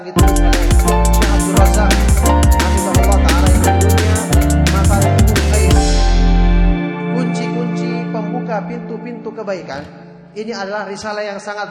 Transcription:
0.16 sub bass F1, felt piano F3 F4 A4, ambient pad F3 D4 A4, synth pluck D4, kick, closed hi-hat, cabasa
0.21 felt piano D5 G5
0.28 cross-stick, cabasa
0.36 closed hi-hat
0.53 synth pluck F4, snare, closed hi-hat, cabasa
0.62 cross-stick, cabasa
0.71 sub bass A1, kick, open hi-hat
0.79 cross-stick, cabasa
0.85 felt piano F3 F4 A4, synth pluck A4, closed hi-hat, cabasa
0.90 felt piano D5 A5
1.05 closed hi-hat
1.14 cabasa
1.22 synth pluck D4, snare, closed hi-hat, cabasa
1.39 ambient pad G3 D4 C5, open hi-hat
1.54 sub bass A#1, felt piano A#3 F4 C5, synth pluck F4, kick, closed hi-hat, cabasa
1.59 felt piano D5 G5
1.65 cross-stick, cabasa
1.74 closed hi-hat
1.83 sub bass A#1
1.91 synth pluck G4, snare, closed hi-hat, cabasa
2.00 cross-stick, cabasa
2.09 sub bass D2, kick, open hi-hat
2.17 cross-stick, cabasa
2.23 felt piano A#3 F4 C5, synth pluck D4, closed hi-hat, cabasa
2.28 felt piano D5 A#5
2.43 kick, closed hi-hat
2.52 cabasa
2.60 synth pluck F4, snare, closed hi-hat, cabasa
2.77 open hi-hat
2.91 sub bass C2, ambient pad F3 A#4, felt piano C4 G4 A#4, synth pluck G4, kick, closed hi-hat, cabasa
2.97 felt piano D5 F5
3.03 cross-stick, cabasa
3.12 closed hi-hat
3.21 sub bass C2
3.29 synth pluck D4, snare, closed hi-hat, cabasa
3.38 cross-stick, cabasa
3.46 sub bass F2, kick, open hi-hat
3.55 cross-stick, high conga, cabasa
3.61 felt piano C4 G4 A#4, synth pluck F4, closed hi-hat, cabasa
3.65 felt piano D5 G5
3.81 closed hi-hat
3.90 cabasa
3.98 synth pluck G4, snare, closed hi-hat, cabasa
4.15 ambient pad C4 G4, open hi-hat
4.30 sub bass D2, felt piano D3 D4 G4, synth pluck D4, kick, closed hi-hat, cabasa
4.34 felt piano C5 E5 F5
4.41 cross-stick, cabasa
4.50 closed hi-hat
4.59 sub bass D2
4.67 synth pluck E4, snare, closed hi-hat, cabasa
4.76 cross-stick, cabasa
4.84 sub bass G2, kick, open hi-hat
4.93 cross-stick, high conga, cabasa
4.99 felt piano D3 D4 G4, synth pluck F4, closed hi-hat, cabasa
5.03 felt piano C5 E5 F5
5.18 kick, closed hi-hat, high conga
5.28 cabasa
5.36 sub bass D2, synth pluck C5, snare, closed hi-hat, cabasa
5.53 synth pluck A4, open hi-hat
5.66 felt piano F3 F4
5.71 sub bass F1, ambient pad F3 D4 A4, synth pluck D4, felt piano A4 D5, kick, crash
5.76 felt piano G5

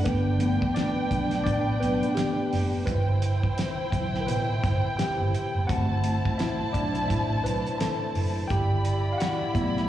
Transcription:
0.04 fingered electric bass G1, tine electric piano B3 B4, violin section D4 B4 G5, kick, closed hi-hat
0.39 tine electric piano F3 A3 B3, closed hi-hat
0.62 kick
0.74 tine electric piano D4 D5, snare, closed hi-hat
0.98 muted fingered electric bass stroke
1.11 fingered electric bass B1, kick, closed hi-hat
1.31 snare, closed hi-hat
1.44 fingered electric bass A1, tine electric piano D4 D5, kick, closed hi-hat
1.80 fingered electric bass B1, tine electric piano B3 B4, closed hi-hat
2.03 closed hi-hat
2.15 tine electric piano G3 G4, snare, closed hi-hat
2.53 fingered electric bass F#1, snare, open hi-hat
2.86 fingered electric bass G1, tine electric piano B2 B4, violin section E4 C5 G5, kick, closed hi-hat
3.22 closed hi-hat
3.43 kick
3.58 snare, closed hi-hat
3.79 muted fingered electric bass stroke
3.92 fingered electric bass B1, tine electric piano B2 D3 E3, kick, closed hi-hat
4.14 snare
4.20 tine electric piano A#4
4.26 fingered electric bass A1, tine electric piano B2 B4, closed hi-hat
4.64 fingered electric bass G1, kick, closed hi-hat
4.97 tine electric piano G4 G5, muted fingered electric bass stroke, snare, closed hi-hat
5.20 fingered electric bass G1
5.34 closed hi-hat
5.54 fingered electric bass F#1
5.67 fingered electric bass G1, tine electric piano G3 A3 C4 F#4 F#5, violin section E4 C5 A5, kick, closed hi-hat
6.04 closed hi-hat
6.25 kick
6.38 tine electric piano E4 E5, snare, closed hi-hat
6.60 muted fingered electric bass stroke
6.73 fingered electric bass B1, tine electric piano D4 D5, kick, closed hi-hat
6.95 closed hi-hat
7.08 fingered electric bass A1, tine electric piano E4 E5, kick, closed hi-hat
7.44 fingered electric bass B1, tine electric piano B4, closed hi-hat
7.66 closed hi-hat
7.78 tine electric piano A4 A5, snare, closed hi-hat
8.15 fingered electric bass F#1, open hi-hat
8.48 fingered electric bass G1, violin section E4 D5 B5, tine electric piano G4 G5, kick, closed hi-hat
8.85 closed hi-hat
9.13 tine electric piano F5
9.18 tine electric piano F#4 F#5, snare, closed hi-hat
9.42 muted fingered electric bass stroke
9.53 fingered electric bass B1, tine electric piano E3 A3 B3 E4 E5, kick, closed hi-hat
9.77 snare

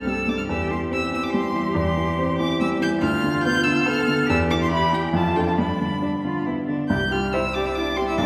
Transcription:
Already playing: grand piano C2 G2 C4, cello A4
0.07 grand piano G3, violin E6
0.28 grand piano G2, violin D6
0.38 violin F6
0.48 grand piano E2, cello G4, violin E6
0.70 grand piano E3, violin C6
0.90 grand piano C4, cello G4, violin E6
1.13 grand piano E3, violin E6
1.23 violin D6
1.32 grand piano G3, violin C6
1.55 grand piano E3
1.75 grand piano E2, violin C6
1.97 grand piano E3
2.18 grand piano C4
2.39 grand piano E3, violin D6
2.60 grand piano G3, violin E6
2.81 grand piano E3, violin G6
3.02 grand piano D2, cello F4, violin F6
3.24 grand piano D3
3.44 grand piano B3, violin G6
3.63 grand piano D3, violin E6
3.85 grand piano B3, cello A4, violin F6
4.08 grand piano D3
4.28 grand piano E2, cello G4, violin E6
4.51 grand piano E3, violin D6
4.62 violin C6
4.71 grand piano E4, violin B5
4.93 grand piano E3, violin G5
5.13 grand piano F2, cello F4, violin A5
5.36 grand piano D4 A4, violin G5
5.47 violin A5
5.58 grand piano G2, cello D4, violin B5
5.81 grand piano D3
6.02 grand piano D4, cello D4
6.24 grand piano D3, cello F4
6.47 grand piano B3, cello E4
6.68 grand piano D3, cello D4
6.89 grand piano C2, cello G4, violin G6
7.11 cello F4, grand piano G4, violin F6
7.33 cello E4, grand piano C5, violin E6
7.55 cello D4, grand piano G4, violin D6
7.66 cello E4, violin E6
7.75 cello D4, grand piano E4, violin D6
7.97 cello C4, grand piano G4, violin C6
8.08 cello E4, violin E6
8.18 grand piano B1, cello D4, violin D6

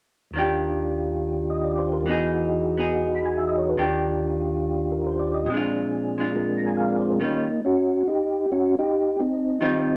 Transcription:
0.31 tonewheel organ D#2 D#3, hollow-body jazz guitar D#3
0.36 hollow-body jazz guitar A#3 D4 G4, tonewheel organ D4 F4
0.42 tonewheel organ G4
1.50 tonewheel organ D#5
1.65 tonewheel organ D5
1.79 tonewheel organ C5
1.92 tonewheel organ A#4
2.01 tonewheel organ E2 E3
2.06 hollow-body jazz guitar E3 B3 D#4, tonewheel organ D#4 F#4
2.11 hollow-body jazz guitar G#4, tonewheel organ G#4
2.77 hollow-body jazz guitar B3 D#4 G#4
3.14 tonewheel organ B5
3.26 tonewheel organ G#5
3.37 tonewheel organ E5
3.48 tonewheel organ D#5
3.58 tonewheel organ C#5
3.69 tonewheel organ B4
3.76 tonewheel organ D#2 D#3 D4 F4, hollow-body jazz guitar D#3 A#3 D4 G4
3.81 tonewheel organ G4
4.92 tonewheel organ A#4
5.06 tonewheel organ C5
5.19 tonewheel organ D5
5.34 tonewheel organ D#5
5.43 tonewheel organ A#2 F3, hollow-body jazz guitar A#2
5.48 hollow-body jazz guitar G#3, tonewheel organ C4 D4
5.54 hollow-body jazz guitar D4 F4, tonewheel organ G#4
6.18 hollow-body jazz guitar G#3 D4 F4
6.33 tonewheel organ G#3 D4 F4 A#4
6.57 tonewheel organ A#5
6.66 tonewheel organ G#5
6.77 tonewheel organ F5
6.88 tonewheel organ D5
7.00 tonewheel organ C5
7.09 tonewheel organ A#4
7.15 tonewheel organ D4
7.20 hollow-body jazz guitar D#3 G3 C#4 F4, tonewheel organ A#3 D#4
7.65 tonewheel organ C#4 F#4
8.08 tonewheel organ D#4 G4
8.52 tonewheel organ C#4 F#4
8.79 tonewheel organ D#4 G4
9.20 tonewheel organ C4 D#4
9.61 hollow-body jazz guitar D#3 G3 F4, tonewheel organ C4 D#4

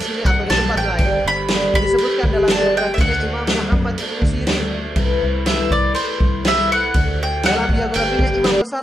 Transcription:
Already playing: mandolin A5
0.00 twelve-string acoustic guitar D3 A3 D4 F#4, crash
0.24 fingered electric bass C2, twelve-string acoustic guitar A3 D4 F#4, mandolin F#5, kick
0.48 fingered electric bass B1, twelve-string acoustic guitar D3 A3 D4 F#4, mandolin A5, snare, crash
0.75 fingered electric bass A1, twelve-string acoustic guitar A3 D4 F#4, mandolin G5
0.98 fingered electric bass G1, twelve-string acoustic guitar G2 D3 G3 B3 D4 G4, kick, crash
1.24 fingered electric bass G1, twelve-string acoustic guitar G3 B3 D4 G4, mandolin B5
1.48 twelve-string acoustic guitar G2 D3 G3 B3 D4 G4, snare, crash
1.73 fingered electric bass G1, twelve-string acoustic guitar G3 B3 D4 G4, mandolin B5, kick
1.97 twelve-string acoustic guitar G3 B3 D4 G4, crash
2.22 fingered electric bass G1, twelve-string acoustic guitar G3 B3 D4 G4, kick
2.46 twelve-string acoustic guitar G2 D3 G3 B3 D4 G4, snare, crash
2.51 mandolin A5
2.74 twelve-string acoustic guitar G3 B3 D4 G4, mandolin G5
2.94 twelve-string acoustic guitar D3, mandolin E5
2.98 fingered electric bass D2, twelve-string acoustic guitar A3 D4 F#4, mandolin F#5, kick, crash
3.23 twelve-string acoustic guitar A3 D4 F#4
3.47 twelve-string acoustic guitar D3 A3 D4 F#4, snare, crash
3.72 fingered electric bass F#2, twelve-string acoustic guitar D4 F#4, kick
3.76 twelve-string acoustic guitar A3
3.98 twelve-string acoustic guitar D3 A3 D4 F#4, crash
4.22 fingered electric bass D2, twelve-string acoustic guitar A3 D4 F#4, kick
4.47 twelve-string acoustic guitar D3 A3 D4 F#4, snare, crash
4.71 twelve-string acoustic guitar A3 D4 F#4
4.95 fingered electric bass C2, twelve-string acoustic guitar C3 E3 A3 B3 E4, kick, crash
5.21 fingered electric bass C2, twelve-string acoustic guitar A3 B3 E4
5.45 twelve-string acoustic guitar C3 E3 A3 B3 E4, mandolin E5, snare, crash
5.69 fingered electric bass C2, twelve-string acoustic guitar A3 B3 E4, mandolin D5, kick
5.94 twelve-string acoustic guitar E3 A3 B3, mandolin C5, crash
5.98 twelve-string acoustic guitar E4
6.19 fingered electric bass C2, twelve-string acoustic guitar A3 B3 E4, kick
6.43 twelve-string acoustic guitar C3 E3 A3 B3 E4, snare, crash
6.48 mandolin E5
6.70 twelve-string acoustic guitar A3 B3 E4, mandolin F#5
6.94 fingered electric bass D2, twelve-string acoustic guitar D3 A3 D4 F#4, kick, crash
7.20 twelve-string acoustic guitar A3 D4 F#4, mandolin G5
7.43 twelve-string acoustic guitar D3 A3 D4 F#4, mandolin F#5, snare, crash
7.69 fingered electric bass G#1, twelve-string acoustic guitar D4 F#4, kick
7.74 twelve-string acoustic guitar A3
7.94 fingered electric bass G1, twelve-string acoustic guitar G3 B3 D4, mandolin G5, crash
7.99 twelve-string acoustic guitar G4
8.19 fingered electric bass G1, twelve-string acoustic guitar B3 D4 G4, kick
8.24 twelve-string acoustic guitar G3
8.44 twelve-string acoustic guitar G2 D3 G3 B3 D4 G4, snare, crash

